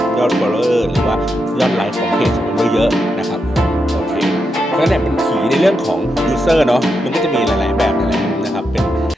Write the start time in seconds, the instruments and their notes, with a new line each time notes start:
Already playing: analog synth pad D3 F3 A3 C4 D4, tine electric piano C4 E4 F4
0.00 tine electric piano A4
0.30 cross-stick, snare, closed hi-hat, shaker
0.63 shaker
0.82 analog synth bass F1
0.95 analog synth bass G1, string section G3 F4 A#4, analog synth pad G3 A#3, tine electric piano A#3 D4 F4 A4, kick, closed hi-hat, shaker
1.28 closed hi-hat, shaker
1.47 shaker
1.60 cross-stick, snare, closed hi-hat, shaker
1.93 string section G3 F4 A#4, shaker
2.11 tine electric piano A#3 D4 F4 A4, shaker
2.25 kick, closed hi-hat, shaker
2.57 tine electric piano A#3 D4 F4 A4, shaker
2.78 analog synth bass G1
2.91 cross-stick, snare, closed hi-hat, shaker
3.23 shaker
3.43 analog synth bass C2
3.56 analog synth bass D2, string section F3 D4 A4, analog synth pad A3 C4, tine electric piano C4 E4 F4 A4, kick, closed hi-hat, shaker
3.89 closed hi-hat, shaker
4.08 shaker
4.21 cross-stick, snare, closed hi-hat, shaker
4.54 string section F3 D4 A4, shaker
4.72 tine electric piano C4 E4 F4 A4, shaker
4.86 analog synth bass C2, kick, closed hi-hat, shaker
5.17 tine electric piano C4 E4 F4 A4, shaker
5.51 cross-stick, snare, closed hi-hat, shaker
5.84 shaker
6.04 analog synth bass F1
6.16 analog synth bass G1, analog synth pad G3 A#3, string section G3 F4 A#4, tine electric piano A#3 D4 F4 A4, closed hi-hat, shaker
6.49 closed hi-hat, shaker
6.69 shaker
6.82 cross-stick, snare, closed hi-hat, shaker
7.13 string section G3 F4 A#4, shaker
7.33 tine electric piano A#3 D4 F4 A4, shaker
7.47 analog synth bass C2, analog synth pad C3 E3 E4, tine electric piano A#3 D4 E4 G4, closed hi-hat, shaker
7.78 tine electric piano A#3 D4 E4 G4, closed hi-hat, shaker
7.99 analog synth bass A#1
8.12 cross-stick, snare, closed hi-hat, shaker
8.45 shaker
8.65 analog synth bass C2
8.77 analog synth bass D2, analog synth pad D3 F3 A3 C4 D4, tine electric piano C4 E4 F4 A4, kick, closed hi-hat, shaker
9.10 closed hi-hat, shaker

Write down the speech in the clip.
ยอด follower หรือว่า ยอดไลค์ของเพจมันเยอะๆนะครับโอเคเพราะฉะนั้นเนี่ยมันผีในเรื่องของ user เนาะมันก็จะมีหลายๆแบบหลายๆมุมนะครับ เป็น